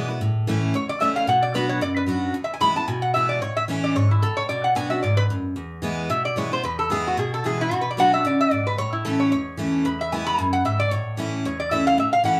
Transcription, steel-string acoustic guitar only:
Already playing: B2
0.08 B3 E4
0.21 A2
0.47 E3 A3 C#4 E4
0.74 E2
1.00 E3 A3 C#4 E4
1.27 B2
1.54 F#3 B3 D4 F#4
1.81 F#2
2.06 F#3 B3 D4 F#4
2.34 E2
2.61 E3 G#3 B3 E4
2.76 B3 E4
2.88 B2
3.15 E3 G#3 B3 E4
3.42 A2
3.68 E3 A3 C#4 E4
3.96 G#2
4.23 A2
4.49 B2
4.75 F#3 B3 D4 F#4
4.90 D4 F#4
5.04 G#2
5.30 F#2
5.56 E2
5.82 E3 G#3 B3 E4
6.10 B2
6.36 E3 G#3 B3 E4
6.52 B3 E4
6.64 E2
6.90 E3 G#3 B3 E4
7.17 B2
7.44 E3 G#3 B3 E4
7.71 B2
7.97 F#3 B3 D4 F#4
8.13 D4 F#4
8.25 C#3
8.51 G#2
8.78 A2
9.05 E3 A3 C#4 E4
9.32 E2
9.57 E3 A3 C#4 E4
9.85 E2
10.12 E3 G#3 B3 E4
10.38 F#2
10.65 G#2
10.91 A2
11.17 E3 A3 C#4 E4
11.45 E2
11.71 E3 A3 C#4 E4
11.98 A2
12.24 E3 A3 C#4 E4

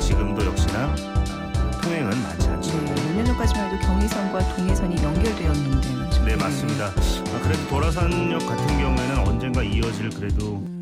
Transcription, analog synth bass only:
0.01 F#1
0.12 E1
0.40 E2
0.58 E2
0.69 D2
0.87 D2
1.16 A1
1.44 B1
1.55 B1
2.40 F#1
2.69 F#2
2.87 F#2
2.98 E2
3.16 E2
3.44 C2
3.73 C2
3.83 C2
4.69 E1
4.98 E2
5.16 E2
5.27 D2
5.45 D2
5.73 A1
6.02 B1
6.12 B1
6.98 F#1
7.26 F#2
7.44 F#2
7.55 E2
7.73 E2
8.01 C2
8.12 B1
8.30 B2
8.59 B2
8.69 B1
8.87 B1
9.16 B1

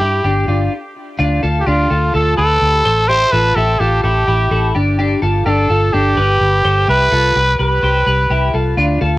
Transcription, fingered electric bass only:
0.00 G2
0.24 G1
0.48 G1
1.19 D2
1.43 D2
1.67 D2
1.91 D2
2.14 D2
2.38 D2
2.62 D2
2.85 A1
3.33 A1
3.56 A1
3.80 A1
4.04 A1
4.28 A1
4.51 A1
4.75 G1
5.22 G1
5.46 G1
5.70 G1
5.94 G1
6.17 G1
6.41 G1
6.65 G1
6.88 C2
7.12 C2
7.36 C2
7.60 C2
7.83 C2
8.07 C2
8.30 C2
8.54 C2
8.77 D2
9.02 D2

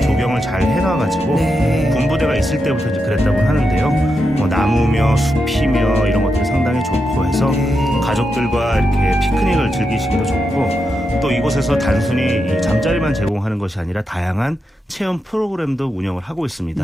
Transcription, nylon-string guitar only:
Already playing: F#3 A#3 D#4
0.01 C3
0.60 D#3 A3 C#4
0.79 F2
1.00 D#3 A3 C#4
1.59 A#2 D#3 G#3 C#4
2.19 D#3 G#3 C#4
2.40 F2
2.59 D#3 G#3 C#4
3.17 G#2 F#3 A3 C4
3.56 F#3 A3 C4
3.97 D#3
4.16 F#3 A3 C4
4.56 A#3 D#4 F4
4.76 C#3
5.35 A#3 D#4 F4
5.53 G#2
5.74 A#3 D#4 F4
6.13 A3 D#4
6.34 F3
6.93 A3 D#4 F#4
7.13 C3
7.33 A3 D#4 F#4
7.93 A#3 C#4 G#4 C5
8.53 B3 F4 G#4
8.72 G3
8.91 B3 F4 G#4
9.31 F#3 A#3 D#4
9.50 C3
10.11 D#3 A3 C#4
10.31 F2
10.50 D#3 A3 C#4
11.10 A#2 D#3 G#3 C#4
11.69 D#3 G#3 C#4
11.89 F2
12.08 D#3 G#3 C#4
12.48 D#3 G#3 C#4
12.68 A#2 D#3 G#3 C#4

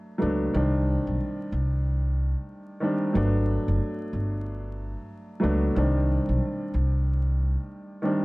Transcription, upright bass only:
0.22 C#2
0.55 C2
1.07 B1
1.52 C2
3.15 G1
3.68 F#1
4.13 G1
5.44 C#2
5.76 C2
6.29 B1
6.74 C2

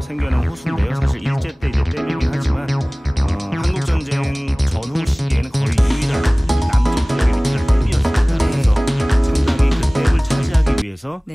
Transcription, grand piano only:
Already playing: B3 C#4 E4 G#4
1.97 B3 C#4 E4 G#4
5.78 B3 C#4 E4 G#4
6.14 B3 C#4 E4 G#4
6.49 B3 C#4 E4 G#4
6.85 B3 C#4 E4 G#4
7.09 B3 C#4 E4 G#4
7.21 B3 C#4 E4 G#4
7.68 B3 C#4 E4 G#4
8.04 B3 C#4 E4 G#4
8.40 B3 C#4 E4 G#4
8.76 B3 C#4 E4 G#4
9.00 B3 C#4 E4 G#4
9.11 B3 C#4 E4 G#4
9.59 B3 C#4 E4 G#4
9.95 B3 C#4 E4 G#4
10.30 B3 C#4 E4 G#4
10.66 B3 C#4 E4 G#4

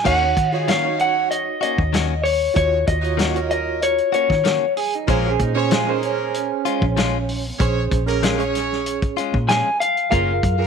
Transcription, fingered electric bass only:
0.05 D#2
0.37 D#3
1.78 D#2
2.56 D#2
2.87 D#2
4.30 D#3
5.08 A#1
5.39 A#2
6.81 A#1
7.60 A#1
7.91 A#1
9.34 A#2
10.11 F#1
10.43 F#2

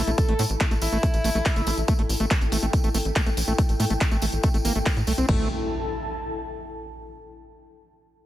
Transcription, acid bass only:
0.07 A3
0.29 A3
0.39 A3
0.61 A3
0.71 A3
0.92 A3
1.03 A3
1.24 A3
1.35 A3
1.56 A3
1.67 A3
1.88 A3
1.99 A3
2.20 A3
2.31 A3
2.52 A3
2.63 A3
2.84 A3
2.95 A3
3.16 A3
3.26 A3
3.48 A3
3.58 A3
3.80 A3
3.90 A3
4.12 A3
4.22 A3
4.44 A3
4.54 A3
4.65 A#3
4.76 A3
4.86 A#3
5.07 A3
5.18 C4
5.29 A3

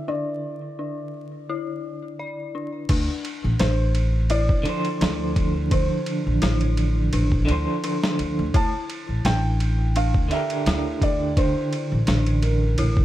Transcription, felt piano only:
0.08 D5
3.60 C5
4.30 D5
5.73 C5
8.56 A5
9.26 G5
9.97 F5
10.32 E5
11.03 D5
11.38 C5
12.42 A#4

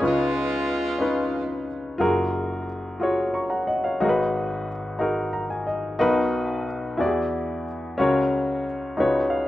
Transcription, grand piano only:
0.00 C#2 C#3 C#4 D#4 F4 B4
0.98 C#4 D#4 F4 B4
1.98 F#1 F#2 F4 F#4 G#4 A#4
3.00 F4 F#4 G#4 C#5
3.34 A#5 C#6
3.50 F#5 A#5
3.67 D#5 F#5
3.84 C#5 F5
4.00 G#1 G#2 D#4 F#4 G#4 A#4
4.09 B4
4.99 D#4 F#4 G#4 A#4
5.33 A#5
5.50 G#5
5.67 D#5
5.99 B1 B2 D#4 F#4 A#4 B4
6.97 E2 E3 E4 F#4 G4 D5
7.06 G#4
7.98 C#2 C#3 C#4 F#4 A#4 C#5
8.97 C#2 C#3 D#4 F#4 B4 C#5
9.30 F5

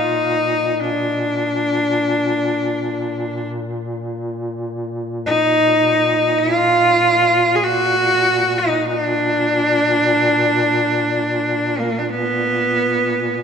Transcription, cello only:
Already playing: D#4
0.80 D4
5.26 D#4
6.38 E4
6.55 F4
7.56 G#4
7.63 F#4
8.58 D#4
8.85 D#4
8.98 D4
11.79 A#3
11.98 D4
12.09 B3
13.33 B3

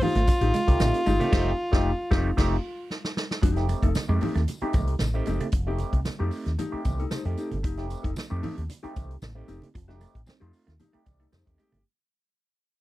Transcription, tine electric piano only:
0.67 A3 C4 D#4 G4
1.19 A3 C4 D#4 G4
1.32 A3 C4 D#4 G4
1.72 A3 C4 D#4 G4
2.11 A3 C4 D#4 G4
2.37 A3 C4 D#4 G4
3.56 A3 C4 D#4 G4
4.09 A3 C4 D#4 G4
4.61 A3 C4 D#4 G4
5.14 A3 C4 D#4 G4
5.67 A3 C4 D#4 G4
6.19 A3 C4 D#4 G4
6.72 A3 C4 D#4 G4
7.11 C5
7.25 A3 C4 D#4 G4 A4
7.78 A3 C4 D#4 G4
8.30 A3 C4 D#4 G4
8.83 A3 C4 D#4 G4
9.35 A3 C4 D#4 G4
9.88 A3 C4 D#4 G4
10.41 A3 C4 D#4 F4
10.94 A3 C4 D#4 G4
11.06 D5
11.32 C5
11.45 A3 C4 D#4 G4
11.59 G4

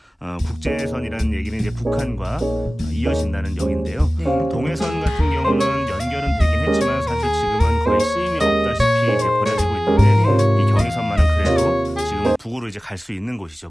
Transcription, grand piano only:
0.66 A#3 D#4 G#4 C#5
1.85 A#3 D#4 G#4 C#5
2.41 A#3 D#4 G#4 C#5
3.05 A#3 D#4 G#4 C#5
3.59 G#3 C#4 G4 C5
4.25 C#4 G4 C5 F5
5.47 G#3 C#4 G4 A#4
6.67 G#3 C#4 G4 A#4
7.86 A#3 D#4 G#4 C5
8.41 G#3 C#4 G4 A#4
9.07 A#3 D#4 G#4 C5
9.87 G#3 C#4 G4 A#4
10.27 C3 F4 A#4 C#5
11.45 C3 F4 A#4 C#5
12.25 A#3 D#4 G#4 C5

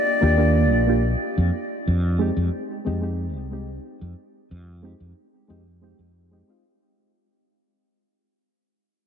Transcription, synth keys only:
0.21 A#3 D4 F4 G4
0.37 A#3 D4 F4 G4
0.87 A#3 D4 F4 G4
2.19 G#3 C4 D#4 G4
2.85 G#3 C4 D#4 G4
3.01 G#3 C4 D#4 G4
3.51 G#3 C4 D#4 G4
4.83 G#3 C4 D#4 G4
5.48 G#3 C4 D#4 G4
5.81 G#3 C4 D#4 G4
6.31 G#3 C4 D#4 G4
6.48 G#3 C4 D#4 F4

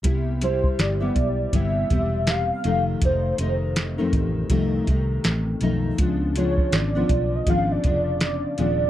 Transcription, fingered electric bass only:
0.04 C2
0.79 G1
1.15 B1
1.53 G1
1.91 E1
2.65 F1
3.02 F1
3.39 F1
4.13 A1
4.50 C2
4.88 C2
5.25 A1
5.62 B1
5.99 C#2
6.73 G#1
7.09 B1
7.46 G#1
7.85 F1
8.59 D#1

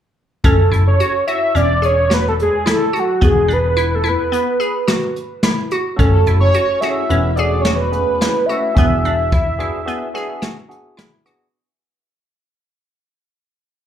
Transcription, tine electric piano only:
5.96 A3 C#4 F#4 A4
6.81 A3 C#4 F#4 G#4
7.09 A3 C#4 F#4 B4
7.37 A3 C#4 F#4 G#4
7.92 A3 C#4 F#4 G#4
8.48 A3 C#4 F#4 B4
8.74 B3 D4 F#4 G#4
9.58 B3 D4 F#4 G#4
9.85 B3 D4 F#4 G#4
10.14 B3 D4 F#4 G#4
10.69 B3 D4 F#4 G#4
11.25 B3 D4 F#4 G#4

